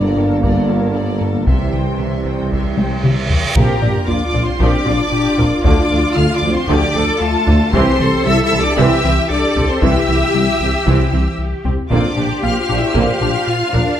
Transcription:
Already playing: G1 G2 D3 A#3 D4 A4 D5 A#5
0.16 G2 G4 A4 A#4 A5
0.41 G2 G3 A#3 A4 D5 A#5, taiko
0.69 G3 D4 A4 A#4 A5
0.94 G3 A#3 D4 A4 D5 A#5
1.21 G2 A#3 A4 A#4 A5
1.47 C2 C3 E3 G3 C4 G4 E5 C6, taiko, reverse cymbal
1.73 C2 C5 G5, taiko mid
1.99 C3 G4 E5 C6, taiko mid
2.25 C2 C4 C5 G5
2.51 C2 C3 G4 E5 C6, taiko
2.77 C3 G3 C5 G5, taiko high
3.04 C3 G3 G4 E5 C6, taiko mid
3.30 C2 E3 C5 G5, taiko low
3.56 A#1 A#2 F3 A#3 C4 F4 G4 A#4 A#5, taiko, sub drop
3.82 A#1 A#2 C4 D4
4.08 A#1 A#3 D4 F4 D5 D6
4.24 D4 D5 D6
4.34 A#1 A#2 C4 D4
4.42 C4 C5 C6
4.60 A#1 A#2 F3 A#3 C4 D4 G4 D5 D6, taiko
4.86 A#1 A#2 C4 D4 F4
5.12 A#2 G4
5.38 A#1 A#2 C4 F4 A#4, taiko low
5.64 D2 D3 F3 A3 D4 D5 D6, taiko
5.90 D2 F3 A3
6.15 D2 D3 F3 A3 F4 F5 F6
6.33 D4 D5 D6
6.42 D2 F3 A3
6.50 C4 C5 C6
6.67 D2 D3 F3 A3 D4 G4 D5 D6, taiko
6.95 D2 F3 A3 A4
7.20 D2 A3 F4 A4 A5
7.47 D2 A3 D4, taiko low
7.72 C2 C3 E3 C4 G4 C5 C6, taiko
7.99 C2 E3 C4 A4
8.25 C2 C3 G3 E4 E5 E6
8.42 E4 E5 E6
8.52 C2 E3 C4
8.60 D4 D5 D6
8.76 C2 C3 E3 C4 E4 G4 E5 E6, taiko
9.04 C2 E3 C4
9.29 C2 D4 A4 D5 D6
9.55 C2 C4, taiko low
9.69 C4 C5 C6
9.82 C2 C3 E3 C4 E4 G4 E5 E6, taiko
10.08 C2 E3 C4
10.34 C2 C3 G3
10.60 C2 E3 C4
10.86 C2 C3 E3 C4, taiko
11.12 C2 E3 C4
11.38 C2
11.64 C2 C4, taiko low
11.90 A#1 A#2 D3 A#3 C4 D4 F4 C5 D5 D6, taiko
12.17 A#1 A#2 D4 G4
12.43 A#1 A#3 C4 F4 F5 F6
12.59 F4 F5 F6
12.69 A#1 A#2 D4
12.78 E4 E5 E6
12.95 A#1 A#2 D3 A#3 C4 F4 F5 F6, taiko
13.21 A#1 A#2 D4
13.47 A#2 F4
13.73 A#1 A#2 D4 A#4, taiko low

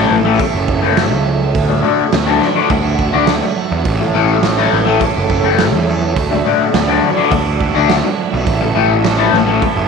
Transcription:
Already playing: A2 E3 A3 C#4 A4 E5
0.11 A1
0.25 A2 E3 A3
0.39 muted distorted electric guitar stroke, kick, open hi-hat
0.55 F#1
0.68 kick
0.83 A2 E3 A3
0.91 A3
0.97 snare, open hi-hat
1.11 C#2, muted distorted electric guitar stroke
1.52 D2 A2 D4 F#4, kick, open hi-hat
1.69 muted distorted electric guitar stroke
1.82 D3 A3 D4
2.12 D2 E3, muted distorted electric guitar stroke, snare, open hi-hat
2.26 D3 A3 D4
2.42 snare
2.55 D3 A3 D4
2.70 D2, muted distorted electric guitar stroke, kick, open hi-hat
2.75 A3
2.99 kick
3.13 D2 D3 A3 D4
3.27 snare, open hi-hat
3.37 A3
3.41 muted distorted electric guitar stroke
3.72 E2
3.85 A1 C#4 A4, kick, open hi-hat
3.98 A2, muted distorted electric guitar stroke
4.14 A1 A2 E3 A3
4.43 muted distorted electric guitar stroke, snare, open hi-hat
4.57 A2 E3 A3
4.73 A1
4.85 A2 E3 A3
5.01 muted distorted electric guitar stroke, kick, open hi-hat
5.16 F#1
5.20 A3
5.30 kick
5.43 A2 E3 A3
5.58 snare, open hi-hat
5.72 E2, muted distorted electric guitar stroke
5.83 A3
6.16 D2 D4 F#4 E5, kick, open hi-hat
6.31 muted distorted electric guitar stroke
6.44 A2 D3 A3 D4
6.74 D2, muted distorted electric guitar stroke, snare, open hi-hat
6.88 D3 A3 D4
7.04 E3
7.17 D3 A3 D4
7.31 D2, muted distorted electric guitar stroke, kick, open hi-hat
7.61 kick
7.66 A3
7.74 D2 D3 A3 D4
7.89 snare, open hi-hat
8.04 muted distorted electric guitar stroke
8.27 A3
8.33 B1
8.46 A1 C#4 A4, kick, open hi-hat
8.61 muted distorted electric guitar stroke
8.75 A1 A2 E3 A3
8.89 A2
9.04 muted distorted electric guitar stroke, snare, open hi-hat
9.18 A2 E3 A3
9.33 A1, snare
9.46 A2 E3 A3
9.61 muted distorted electric guitar stroke, kick, open hi-hat
9.76 F#1

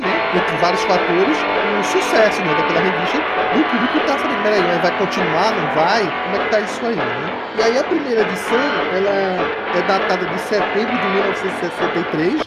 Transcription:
0.03 A1 A2 E3 A3, kick, crash
0.19 A2, crash
0.34 D2, snare, crash
0.49 A1 E3 A3, kick, crash
0.53 A2
0.65 A1, kick, crash
0.79 F#2, crash
0.95 E2, snare, crash
1.10 E1, kick, crash
1.24 G1 G2 D3 G3, kick, crash
1.40 G2, crash
1.55 B1, snare, crash
1.69 G1 G2 D3 G3, kick, crash
1.85 G1, kick, crash
2.00 E2, crash
2.15 D2, snare, crash
2.30 E2, kick, crash
2.44 D2 D3 A3, kick, crash
2.48 D4
2.60 D3, crash
2.75 F#2, snare, crash
2.89 D#2 D3 A3 D4, kick, crash
3.04 E1 E2 B2, kick, snare
3.08 E3
3.20 D2
3.36 B1, snare
3.49 B1 B2 E3, snare
3.53 E2
3.65 E1 E2 B2 E3, kick, crash
3.81 E1
3.95 E1 E2 B2 E3, snare, open hi-hat
4.11 E1, kick
4.25 E1 E2 B2 E3, kick, open hi-hat
4.56 E1 E2 B2 E3, snare, open hi-hat
4.71 E1, kick
4.86 E1 E2 B2 E3, kick, open hi-hat
5.02 E1
5.16 E1 E2 B2 E3, snare, open hi-hat
5.32 E1, kick
5.47 E1 E2 B2 E3, kick, snare
5.62 E1, high tom
5.76 E1 E2 B2 E3, mid tom
5.92 E1, floor tom
6.06 E1 E2 B2 E3, kick, open hi-hat
6.22 E1, open hi-hat
6.37 E1 E2 B2, snare, open hi-hat
6.52 kick, open hi-hat
6.67 E1 E2 B2, kick, open hi-hat
6.82 E2, open hi-hat
6.97 D2 E2 B2, snare, open hi-hat
7.12 E1, open hi-hat
7.27 E1 E2 B2, kick, open hi-hat
7.42 E1, open hi-hat
7.57 E1 E2 B2, snare, open hi-hat
7.73 kick, open hi-hat
7.87 E1 E2 B2, kick, open hi-hat
8.02 B1, open hi-hat
8.18 E1 E2 B2, snare, open hi-hat
8.33 G1, kick, open hi-hat
8.47 G1 G2 D3 G3, crash
8.63 G1, open hi-hat
8.77 G1 G2 D3, snare, open hi-hat
8.93 kick, open hi-hat
9.08 G1 G2 D3, kick, open hi-hat
9.23 G2, open hi-hat
9.37 E2 G2 D3, snare, open hi-hat
9.53 A1, kick, open hi-hat
9.67 A1 A2 E3 A3, open hi-hat
9.83 A1, open hi-hat
9.98 A1 A2 E3, snare, open hi-hat
10.13 kick, open hi-hat
10.27 A1 A2 E3, kick, open hi-hat
10.43 E2, open hi-hat
10.58 A1 A2 E3, snare, open hi-hat
10.73 D#2, open hi-hat
10.88 E1 E2 B2 E3, kick, crash
11.03 E1, open hi-hat
11.18 E1 E2 B2, snare, open hi-hat
11.33 kick, open hi-hat
11.48 E1 E2 B2, kick, open hi-hat
11.63 E2, open hi-hat
11.79 D2 E2 B2, snare, open hi-hat
11.94 E1, open hi-hat
12.09 E1 E2 B2, kick, open hi-hat
12.24 E1, open hi-hat
12.38 E1 E2 B2, open hi-hat

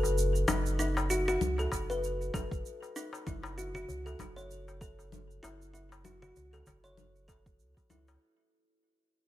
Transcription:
Already playing: F#1
0.03 darbuka tek, shaker
0.18 shaker
0.36 shaker
0.48 F#1 D#4, darbuka ka, darbuka tek, low conga, shaker
0.66 shaker
0.79 D#4, shaker
0.97 darbuka tek, shaker
1.10 F#4, shaker
1.28 F#4, darbuka ka, shaker
1.41 C#2, low conga, shaker
1.58 A4, darbuka ka, shaker
1.72 F#1, kick, darbuka tek, shaker
1.90 B4, shaker
2.04 shaker
2.21 shaker
2.34 F#1 A4, kick, darbuka tek, low conga, shaker
2.51 F#1, kick, shaker
2.66 shaker
2.82 darbuka tek, shaker
2.96 D#4, shaker
3.13 darbuka tek, shaker
3.27 F#1 E4, kick, low conga, shaker
3.43 darbuka tek, shaker
3.58 F#4, shaker
3.74 F#4, darbuka ka, darbuka dum, shaker
3.88 C#2, darbuka dum, shaker
4.06 A4, darbuka ka, shaker
4.19 F#1, kick, darbuka tek, low conga, shaker
4.36 C#5, shaker
4.51 shaker
4.68 darbuka ka, shaker
4.81 A4, kick, shaker
4.99 darbuka tek, shaker
5.12 low conga, shaker
5.31 shaker
5.43 F#1 E4, darbuka ka, darbuka tek, shaker
5.62 shaker
5.74 E4, shaker
5.92 darbuka tek, shaker
6.05 F#4, low conga, shaker
6.22 F#4, darbuka ka, darbuka dum, shaker
6.36 C#2, darbuka dum, shaker
6.53 A4, darbuka ka, shaker
6.66 F#1, kick, darbuka tek, darbuka dum, shaker
6.84 C#5, shaker
6.97 low conga, shaker
7.16 shaker
7.28 A4, kick, darbuka ka, darbuka tek, shaker
7.46 kick, shaker
7.59 C#2, shaker
7.77 kick, darbuka tek, shaker
7.90 C#2 E4, low conga, shaker
8.08 darbuka tek, shaker

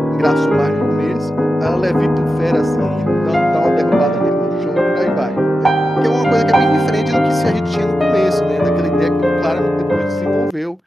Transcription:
Already playing: D#2 A#2 D#3 C#4 G4 B4 C#5
0.22 D#3 C#4 G4 A#4
0.51 G#1 G#4
0.80 D#3 B3 G#4
1.38 D#3 B3 G#4
1.65 D#2
1.94 D#3 B3 G#4
2.51 D#3 B3 G#4
2.79 G#1
3.05 F3 C4 G#4
3.33 F5
3.63 F3 C4 G#4
3.92 B1 D5
4.20 F3 D4 G4
4.76 F3 D4 G4 C5
5.07 C2
5.36 D#3 C4 G4
5.65 G5
5.96 D#3 C4 G4
6.24 G2 F5
6.54 D#3 C4 G4 G5
7.13 D#3 C4 G4 F5
7.44 F2
7.73 D3 D4 G#4
8.01 D#5
8.31 D3 D4 G#4
8.60 F2 D5
8.92 D3 D4 G#4
9.23 C5
9.57 D3 D4 G#4
9.90 G2 C5
10.25 D3 D4 G4

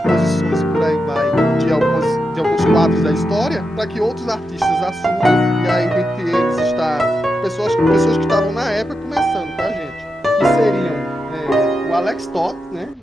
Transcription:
0.04 G2 D3 F3 A#3
0.09 E5
0.52 G4
0.75 A#4
1.16 D5
1.33 C2 C3 E3
1.38 A#3 E5
1.81 C5
2.02 A#4
2.44 G#4
2.59 F2 C3
2.66 E3 A3 A4
4.62 G5
5.04 F5
5.20 B2 D#3 F#3 F5
5.25 F#5
5.69 E5
5.91 D#5
6.33 B3 F#4 C#5
6.58 D#5
7.00 E5
7.24 C#5
7.67 A#4
7.78 E2 E3
7.86 D4 G4 B4
8.30 D5
9.17 G5
9.59 E5
10.24 D5
10.41 C#3 B3 D#4 F4 E5
10.45 F5
11.46 C#4 F4 G4
11.52 D#5

